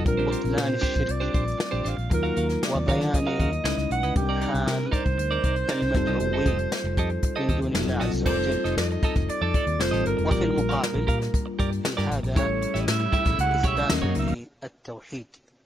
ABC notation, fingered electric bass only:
X:1
M:4/4
L:1/16
Q:1/4=117
K:Bb
V:1 name="Fingered electric bass" clef=bass
B,,,3 B,,, B,,2 z B,,, C,,2 B,,,2 z B,,, A,,, B,,, | E,,2 E,,2 z E,, E,2 z2 E,,2 _D,, D,, _C,, D,, | z3 C,, C,2 z C,, D,,2 C,,2 z C,, F,,, C,, | F,,,2 F,,,2 z F,,, F,,2 z2 E,,2 F,,, F,,, B,,, C,, |
z3 F,,, F,,2 z F,,, z F,, z E,, F,,, A,,, G,,, F,,, | B,,,2 B,,,2 z B,,, B,,2 z2 G,,2 z G,, A,,, B,,, | A,,,3 A,,, A,,2 z A,,, ^C,,2 _C,,2 E,, _G,, _D,, E,, |]